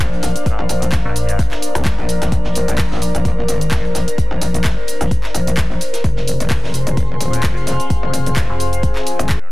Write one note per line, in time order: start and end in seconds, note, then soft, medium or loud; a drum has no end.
0.00 0.21 A#1 medium
0.00 6.87 D4 medium
0.00 6.00 A#4 medium
0.00 6.99 A#4 medium
0.00 6.00 C5 medium
0.00 6.00 D5 medium
0.00 3.26 F5 medium
0.00 snare loud
0.00 closed hi-hat medium
0.00 shaker soft
0.13 closed hi-hat soft
0.23 0.34 A#1 loud
0.23 snare soft
0.23 closed hi-hat medium
0.23 open hi-hat medium
0.23 shaker medium
0.36 closed hi-hat medium
0.36 closed hi-hat soft
0.36 shaker soft
0.46 kick loud
0.46 closed hi-hat medium
0.46 shaker soft
0.59 0.68 A#1 loud
0.69 1.03 A#1 loud
0.69 closed hi-hat medium
0.69 open hi-hat loud
0.69 shaker medium
0.82 closed hi-hat medium
0.82 closed hi-hat soft
0.82 shaker soft
0.92 kick loud
0.92 snare loud
0.92 clap loud
0.92 closed hi-hat medium
0.92 shaker soft
1.05 1.50 A#1 loud
1.16 open hi-hat medium
1.16 shaker medium
1.29 closed hi-hat medium
1.29 shaker soft
1.39 kick loud
1.39 closed hi-hat loud
1.39 closed hi-hat medium
1.39 shaker soft
1.51 snare medium
1.51 clap soft
1.62 closed hi-hat medium
1.62 open hi-hat loud
1.62 shaker medium
1.75 1.96 C2 loud
1.75 closed hi-hat medium
1.75 closed hi-hat soft
1.75 shaker soft
1.85 kick loud
1.85 snare loud
1.85 clap loud
1.85 closed hi-hat medium
1.85 shaker soft
1.98 2.20 A#1 loud
1.98 closed hi-hat soft
2.09 closed hi-hat medium
2.09 open hi-hat medium
2.09 shaker medium
2.22 2.30 A#1 loud
2.22 snare medium
2.22 closed hi-hat medium
2.22 shaker soft
2.32 2.66 A#1 loud
2.32 kick loud
2.32 closed hi-hat medium
2.32 shaker soft
2.45 snare soft
2.55 closed hi-hat medium
2.55 open hi-hat loud
2.55 shaker medium
2.68 3.13 A#1 medium
2.68 closed hi-hat medium
2.68 shaker soft
2.78 kick loud
2.78 snare loud
2.78 clap loud
2.78 closed hi-hat medium
2.78 open hi-hat medium
2.78 shaker soft
2.92 snare soft
3.02 closed hi-hat medium
3.02 open hi-hat medium
3.02 shaker medium
3.15 3.47 A#1 medium
3.15 closed hi-hat medium
3.15 shaker soft
3.25 kick loud
3.25 closed hi-hat medium
3.25 shaker soft
3.48 3.70 G#1 medium
3.48 closed hi-hat medium
3.48 open hi-hat loud
3.48 shaker medium
3.61 closed hi-hat medium
3.61 closed hi-hat soft
3.61 shaker soft
3.71 3.93 A#1 medium
3.71 kick loud
3.71 snare loud
3.71 clap loud
3.71 closed hi-hat medium
3.71 shaker soft
3.85 closed hi-hat soft
3.95 4.06 A#1 loud
3.95 snare soft
3.95 closed hi-hat medium
3.95 open hi-hat medium
3.95 shaker medium
4.07 closed hi-hat soft
4.07 closed hi-hat medium
4.07 shaker soft
4.18 kick loud
4.18 closed hi-hat medium
4.18 shaker soft
4.31 4.40 A#1 loud
4.41 4.75 A#1 medium
4.41 closed hi-hat medium
4.41 open hi-hat loud
4.41 shaker medium
4.54 closed hi-hat medium
4.54 closed hi-hat soft
4.54 shaker soft
4.64 kick loud
4.64 snare loud
4.64 clap loud
4.64 closed hi-hat medium
4.64 shaker soft
4.87 closed hi-hat medium
4.87 open hi-hat medium
4.87 shaker medium
5.01 5.10 A#1 loud
5.01 closed hi-hat medium
5.01 shaker soft
5.11 kick loud
5.11 closed hi-hat medium
5.11 shaker soft
5.24 snare soft
5.24 clap soft
5.34 5.79 A#1 loud
5.34 closed hi-hat medium
5.34 open hi-hat loud
5.34 shaker medium
5.47 closed hi-hat medium
5.47 closed hi-hat soft
5.47 shaker soft
5.57 kick loud
5.57 snare loud
5.57 clap loud
5.57 closed hi-hat medium
5.57 shaker soft
5.71 closed hi-hat soft
5.81 closed hi-hat medium
5.81 open hi-hat medium
5.81 shaker medium
5.93 snare soft
5.93 closed hi-hat medium
5.93 shaker soft
6.04 6.38 F1 loud
6.04 9.40 C4 medium
6.04 9.40 F4 medium
6.04 9.40 C5 medium
6.04 9.40 G#5 medium
6.04 kick loud
6.04 closed hi-hat medium
6.04 shaker soft
6.12 9.40 G#4 medium
6.17 snare soft
6.27 closed hi-hat medium
6.27 open hi-hat loud
6.27 shaker medium
6.38 6.85 F1 loud
6.38 9.40 C6 medium
6.38 closed hi-hat medium
6.38 shaker soft
6.50 kick loud
6.50 snare loud
6.50 clap loud
6.50 closed hi-hat medium
6.50 open hi-hat medium
6.50 shaker soft
6.64 snare medium
6.74 closed hi-hat medium
6.74 open hi-hat medium
6.74 shaker medium
6.87 7.19 F1 loud
6.87 closed hi-hat medium
6.87 shaker soft
6.97 kick loud
6.97 closed hi-hat medium
6.97 shaker soft
7.02 9.40 F5 medium
7.21 7.42 D#1 loud
7.21 closed hi-hat medium
7.21 open hi-hat loud
7.21 shaker medium
7.33 closed hi-hat soft
7.33 closed hi-hat medium
7.33 shaker soft
7.43 7.65 F1 medium
7.43 kick loud
7.43 snare loud
7.43 clap loud
7.43 closed hi-hat medium
7.43 shaker soft
7.57 closed hi-hat soft
7.67 7.78 F1 loud
7.67 snare soft
7.67 closed hi-hat medium
7.67 open hi-hat medium
7.67 shaker medium
7.80 closed hi-hat soft
7.80 closed hi-hat medium
7.80 shaker soft
7.90 kick loud
7.90 closed hi-hat medium
7.90 shaker soft
8.03 8.12 F1 loud
8.13 8.48 F1 loud
8.13 closed hi-hat medium
8.13 open hi-hat loud
8.13 shaker medium
8.26 closed hi-hat medium
8.26 closed hi-hat soft
8.26 shaker soft
8.36 kick loud
8.36 snare loud
8.36 clap loud
8.36 closed hi-hat medium
8.36 shaker soft
8.50 8.94 F1 loud
8.60 open hi-hat loud
8.60 shaker medium
8.73 closed hi-hat medium
8.73 shaker soft
8.83 kick loud
8.83 closed hi-hat medium
8.83 shaker soft
8.96 snare medium
8.96 clap soft
9.07 closed hi-hat medium
9.07 open hi-hat loud
9.07 shaker medium
9.19 9.40 G1 loud
9.19 closed hi-hat soft
9.19 closed hi-hat medium
9.19 shaker soft
9.29 kick loud
9.29 snare loud
9.29 clap loud
9.29 closed hi-hat medium
9.29 shaker soft